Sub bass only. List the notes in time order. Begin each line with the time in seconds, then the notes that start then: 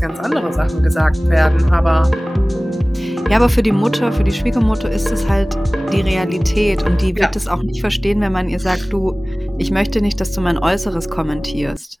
0.55 G#1
0.77 C#2
1.00 C#2
1.22 C#2
2.35 G#1
3.26 G#1
3.48 E1
4.16 B1
4.38 E1
4.61 E1
4.83 E1
5.96 B1
6.41 E1
6.86 B1
7.09 F#1
10.70 D1